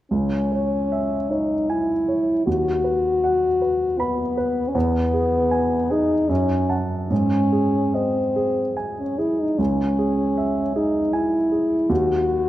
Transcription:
0.11 2.42 C#2 soft
0.11 1.32 C#4 soft
0.52 1.15 C#5 soft
0.92 1.54 E5 soft
1.30 1.71 D#4 soft
1.30 1.93 C#5 soft
1.70 2.46 E4 soft
1.70 2.31 G#5 soft
2.08 2.47 C#5 soft
2.46 4.71 D#2 soft
2.46 4.01 F#4 medium
2.84 3.46 B4 soft
3.24 3.84 F#5 soft
3.61 4.21 B4 soft
3.99 4.70 B3 soft
3.99 4.60 B5 soft
4.37 4.75 B4 soft
4.68 4.77 C#4 soft
4.75 6.26 E2 soft
4.75 5.93 B3 medium
5.14 5.75 G#4 soft
5.51 6.14 G#5 soft
5.91 6.32 D#4 medium
5.91 6.30 G#4 soft
6.29 7.08 F#2 soft
6.29 6.82 C#4 soft
6.69 7.07 F#5 soft
6.69 7.07 A5 soft
7.10 9.55 G#2 soft
7.10 7.96 C#4 medium
7.52 8.19 G#4 soft
7.94 8.77 C4 soft
7.94 8.61 D#5 soft
8.36 9.02 G#4 soft
8.77 9.43 G#5 soft
9.00 9.20 C#4 soft
9.19 9.42 E4 soft
9.19 9.59 G#4 soft
9.40 9.60 D#4 soft
9.59 11.86 C#2 soft
9.59 10.76 C#4 soft
9.98 10.61 G#4 soft
10.38 10.99 E5 soft
10.76 11.15 D#4 soft
10.76 11.37 G#4 soft
11.13 11.92 E4 soft
11.13 11.75 G#5 soft
11.52 11.90 G#4 soft
11.89 12.48 D#2 soft
11.89 12.48 F#4 medium
12.27 12.48 F#4 soft

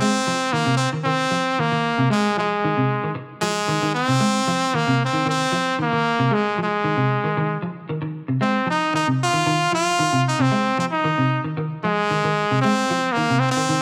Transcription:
0.00 0.20 G#3 medium
0.00 0.54 C4 loud
0.27 0.46 F3 medium
0.52 0.63 D#3 medium
0.52 0.76 A#3 loud
0.66 0.85 C3 medium
0.77 0.89 C4 loud
0.93 1.02 D#3 medium
1.04 1.25 D#3 medium
1.04 1.61 C4 loud
1.31 1.51 F3 medium
1.59 1.68 D#3 medium
1.59 2.11 A#3 medium
1.72 1.91 D#3 medium
1.98 2.07 C3 medium
2.10 2.30 G#3 medium
2.10 2.35 G#3 medium
2.37 2.56 F3 medium
2.37 3.12 G#3 medium
2.64 2.74 D#3 medium
2.77 2.96 C3 medium
3.04 3.13 D#3 medium
3.15 muted clean electric guitar stroke medium
3.41 3.61 F3 medium
3.41 3.90 G#3 loud
3.68 3.78 D#3 medium
3.82 4.01 D#3 medium
3.95 4.77 C4 loud
4.08 4.17 C3 medium
4.20 4.40 G#3 loud
4.47 4.67 F3 medium
4.74 4.84 D#3 medium
4.74 5.01 A#3 loud
4.87 5.07 C3 medium
5.05 5.27 C4 medium
5.13 5.23 D#3 medium
5.26 5.45 D#3 medium
5.26 5.77 C4 loud
5.52 5.72 F3 medium
5.79 5.89 D#3 medium
5.79 6.35 A#3 loud
5.92 6.12 D#3 medium
6.19 6.28 C3 medium
6.31 6.51 G#3 medium
6.31 6.59 G#3 medium
6.58 6.77 F3 medium
6.63 7.62 G#3 medium
6.84 6.94 D#3 medium
6.97 7.16 C3 medium
7.24 7.33 D#3 medium
7.37 7.56 D#3 medium
7.62 7.82 F3 medium
7.89 7.99 D#3 medium
8.02 8.21 D#3 medium
8.28 8.38 C3 medium
8.41 8.61 G#3 medium
8.41 8.66 C4 medium
8.66 8.86 F3 medium
8.66 8.94 D#4 loud
8.94 9.04 D#3 medium
8.94 9.07 D#4 loud
9.07 9.27 C3 medium
9.23 9.71 F4 loud
9.33 9.43 D#3 medium
9.46 9.66 D#3 medium
9.72 9.92 F3 medium
9.72 10.23 F4 loud
9.99 10.09 D#3 medium
10.13 10.32 C3 medium
10.28 10.43 D#4 medium
10.39 10.49 C3 medium
10.39 10.79 C4 medium
10.52 10.71 G#3 medium
10.78 10.98 F3 medium
10.78 10.86 C4 medium
10.92 11.41 D#4 medium
11.04 11.15 D#3 medium
11.18 11.38 C3 medium
11.44 11.54 D#3 medium
11.57 11.77 D#3 medium
11.84 12.03 F3 medium
11.84 12.59 G#3 loud
12.11 12.21 D#3 medium
12.24 12.44 D#3 medium
12.51 12.60 C3 medium
12.62 12.83 G#3 loud
12.62 13.14 C4 loud
12.90 13.10 F3 medium
13.12 13.41 A#3 loud
13.17 13.27 D#3 medium
13.30 13.50 C3 medium
13.39 13.51 C4 medium
13.51 13.82 C4 loud
13.57 13.66 D#3 medium
13.69 13.82 D#3 medium

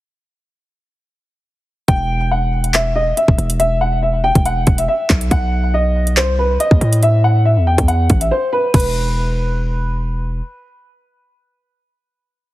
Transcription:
1.88 3.13 E1 loud
1.88 2.29 G5 loud
1.88 kick loud
1.88 closed hi-hat medium
2.31 2.72 F#5 medium
2.64 closed hi-hat medium
2.74 2.91 E5 medium
2.74 clap loud
2.74 closed hi-hat medium
2.96 3.12 D#5 medium
3.17 3.57 E5 medium
3.17 closed hi-hat medium
3.28 3.38 E1 loud
3.28 kick medium
3.38 4.31 E1 loud
3.38 closed hi-hat medium
3.50 closed hi-hat loud
3.60 3.76 E5 loud
3.60 closed hi-hat medium
3.81 3.98 F#5 medium
4.03 4.19 E5 medium
4.24 4.41 G5 medium
4.35 4.66 E1 loud
4.35 kick medium
4.35 closed hi-hat medium
4.46 4.76 F#5 medium
4.46 closed hi-hat medium
4.67 4.88 E1 loud
4.67 kick medium
4.67 closed hi-hat medium
4.78 4.86 E5 medium
4.78 closed hi-hat medium
4.88 5.29 E5 medium
5.10 5.30 B1 loud
5.10 kick loud
5.10 clap loud
5.10 closed hi-hat medium
5.21 closed hi-hat medium
5.31 6.18 B1 loud
5.31 5.72 F#5 loud
5.31 kick loud
5.31 closed hi-hat medium
5.74 6.14 D#5 medium
6.07 closed hi-hat medium
6.17 6.58 C2 loud
6.17 6.34 C5 medium
6.17 clap loud
6.17 closed hi-hat medium
6.39 6.55 B4 medium
6.60 7.00 D#5 medium
6.60 closed hi-hat medium
6.71 6.81 D#2 loud
6.71 kick medium
6.81 7.58 A2 loud
6.81 closed hi-hat medium
6.93 closed hi-hat loud
7.03 7.19 E5 loud
7.03 closed hi-hat medium
7.24 7.41 F#5 medium
7.45 7.62 E5 medium
7.57 7.77 E2 loud
7.67 7.84 G5 medium
7.78 8.08 E2 loud
7.78 kick medium
7.78 closed hi-hat medium
7.88 8.19 F#5 medium
7.88 closed hi-hat medium
8.10 8.31 A1 loud
8.10 kick medium
8.10 closed hi-hat medium
8.21 8.29 E5 medium
8.21 closed hi-hat medium
8.31 8.48 C5 medium
8.53 8.69 B4 medium
8.74 10.41 E1 loud
8.74 9.99 B4 medium
8.74 kick loud
8.74 closed hi-hat medium
8.74 crash medium
8.80 closed hi-hat medium

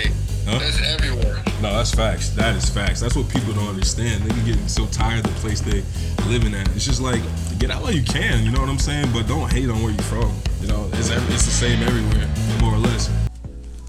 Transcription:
0.04 0.24 G1 loud
0.04 kick medium
0.04 open hi-hat medium
0.28 0.48 G1 medium
0.28 open hi-hat medium
0.52 0.92 B1 medium
0.52 snare loud
0.52 open hi-hat medium
0.75 kick medium
0.75 open hi-hat soft
0.99 1.39 G1 loud
0.99 kick loud
0.99 open hi-hat medium
1.22 kick medium
1.22 open hi-hat soft
1.46 1.66 G1 medium
1.46 snare loud
1.46 open hi-hat medium
1.70 1.90 G1 medium
1.70 open hi-hat medium
1.93 2.13 G1 medium
1.93 kick loud
1.93 open hi-hat medium
2.16 2.37 G1 medium
2.16 open hi-hat medium
2.39 2.80 B1 medium
2.39 snare medium
2.39 open hi-hat medium
2.63 kick medium
2.63 open hi-hat medium
2.86 3.07 G1 medium
2.86 kick medium
2.86 open hi-hat medium
3.11 3.31 G1 medium
3.11 kick medium
3.11 open hi-hat medium
3.35 3.75 G2 medium
3.35 snare loud
3.35 open hi-hat medium
3.59 open hi-hat medium
3.82 4.02 E1 loud
3.82 kick medium
3.82 open hi-hat medium
4.06 4.27 E1 medium
4.06 open hi-hat soft
4.30 4.70 A1 medium
4.30 snare loud
4.30 open hi-hat medium
4.53 kick medium
4.53 open hi-hat medium
4.77 5.17 E1 medium
4.77 kick loud
4.77 open hi-hat medium
5.00 kick medium
5.00 open hi-hat medium
5.24 5.45 E1 medium
5.24 snare loud
5.24 open hi-hat medium
5.48 5.69 E1 medium
5.48 open hi-hat medium
5.71 5.92 E1 medium
5.71 kick medium
5.71 open hi-hat medium
5.94 6.16 E1 medium
5.94 open hi-hat medium
6.18 6.59 G#1 medium
6.18 snare medium
6.18 open hi-hat medium
6.41 kick medium
6.41 open hi-hat medium
6.65 6.86 E1 medium
6.65 kick loud
6.65 open hi-hat medium
6.89 7.10 E1 medium
6.89 kick medium
6.89 open hi-hat medium
7.13 7.54 E2 medium
7.13 snare loud
7.13 open hi-hat medium
7.37 open hi-hat medium
7.61 7.81 E1 medium
7.61 kick loud
7.61 open hi-hat medium
7.84 8.05 E1 medium
7.84 open hi-hat medium
8.07 8.48 A1 medium
8.07 snare loud
8.07 open hi-hat medium
8.32 kick medium
8.32 open hi-hat medium
8.56 8.96 E1 medium
8.56 kick loud
8.56 open hi-hat medium
8.80 kick medium
8.80 open hi-hat medium
9.02 9.23 E1 medium
9.02 snare loud
9.02 open hi-hat medium
9.26 9.47 E1 medium
9.26 open hi-hat medium
9.51 9.71 E1 medium
9.51 kick loud
9.51 open hi-hat medium
9.75 9.95 E1 medium
9.75 open hi-hat medium
9.98 10.40 G#1 medium
9.98 snare medium
9.98 open hi-hat medium
10.22 kick medium
10.22 open hi-hat medium
10.45 10.66 E1 medium
10.45 kick loud
10.45 open hi-hat medium
10.69 10.90 E1 medium
10.69 kick medium
10.69 open hi-hat medium
10.93 11.34 E2 medium
10.93 snare medium
11.05 snare medium
11.17 snare medium
11.29 snare medium
11.40 11.62 A1 loud
11.40 kick loud
11.40 crash loud
11.66 11.87 A1 medium
11.87 12.10 A1 medium
11.87 snare loud
11.87 open hi-hat medium
12.12 12.33 D2 medium
12.12 kick medium
12.35 12.58 A2 medium
12.35 open hi-hat medium
12.48 snare soft
12.59 12.81 A1 medium
12.59 kick medium
12.84 13.05 A1 medium
12.84 snare loud
12.84 open hi-hat medium
13.07 13.27 A1 medium

